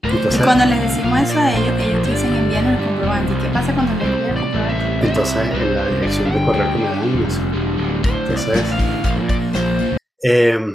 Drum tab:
HH |--------|--------|--------|--------|
SD |--------|--------|--------|--------|
BD |--------|--------|--------|--------|

HH |xxxxxxxx|
SD |--o---o-|
BD |o--ooo--|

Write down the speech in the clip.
Sí. Y cuando les decimos eso a ellos, ellos te dicen envíanos el comprobante. ¿Y qué pasa cuando les envían el comprobante? Entonces, en la dirección de correo que me dan no sirve. Entonces, eh,